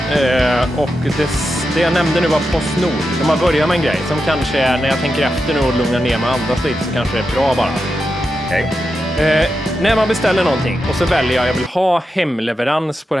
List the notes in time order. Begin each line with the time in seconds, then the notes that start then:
Already playing: A1 A2 E3 A3
0.15 E1 E2 B2, snare, open hi-hat
0.39 B1 B2 F#3 B3, kick
0.63 E1 E2 B2, kick, open hi-hat
0.87 E1 E2 B2
1.09 G1 G2 D3 G3, snare, open hi-hat
1.34 E1 E2 B2 E3, kick
1.57 D2 D3 A3 D4, snare
1.70 snare
1.93 snare
2.04 D2 D3 A3 D4, snare
2.29 snare
2.41 snare
2.53 kick
2.65 snare
2.77 snare
3.00 E2 E3 B3 E4, snare
3.11 snare
3.23 snare
3.35 snare
3.47 E1 E2 B2 E3 B4, kick, closed hi-hat
3.71 closed hi-hat
3.93 G1 G2 D3 G3, snare, closed hi-hat
4.03 A4
4.18 G5, closed hi-hat
4.42 D2 D3 A3 D4 G5, kick, closed hi-hat
4.66 E1 E2 B2, closed hi-hat
4.76 E5
4.90 E2 E3 B3 E4, snare, closed hi-hat
5.11 D5, closed hi-hat
5.37 D2 D3 A3 D4, kick, closed hi-hat
5.61 G1 G2 D3 G3, kick, closed hi-hat
5.85 E1 E2 B2, snare, closed hi-hat
6.08 A1 A2 E3 A3, kick, closed hi-hat
6.33 closed hi-hat
6.56 E2 E3 B3 E4, kick, closed hi-hat
6.81 E1 E2 B2, snare, closed hi-hat
7.05 G1 G2 D3 G3, kick, closed hi-hat
7.29 E1 E2 B2 E3 B4, kick, closed hi-hat
7.52 closed hi-hat
7.76 G1 G2 D3 G3, snare, closed hi-hat
8.00 G5, closed hi-hat
8.24 D2 D3 A3 D4 G5, kick, closed hi-hat
8.47 E1 E2 B2, closed hi-hat
8.59 E5
8.71 E2 E3 B3 E4, snare, closed hi-hat
8.94 D5, closed hi-hat
9.18 D2 D3 A3 D4, kick, closed hi-hat
9.42 G1 G2 D3 G3, kick, closed hi-hat
9.66 E1 E2 B2, snare, closed hi-hat
9.89 A1 A2 E3 A3, kick, closed hi-hat
10.14 snare
10.25 snare
10.36 E2 E3 B3 E4
10.49 high tom
10.60 E1 E2 B2, mid tom
10.83 G1 G2 D3 G3, floor tom
10.95 floor tom
11.07 E1 E2 B2 E3 B4, kick, closed hi-hat
11.32 closed hi-hat
11.54 G1 G2 D3 G3, snare, closed hi-hat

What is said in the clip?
Eh, och det, det jag nämnde nu var Postnord. De har börjat med en grej som kanske är, när jag tänker efter nu och lugnar ner mig och andas lite, så kanske det är bra bara. Okej. Eh, när man beställer någonting och så väljer jag, jag vill ha hemleverans på det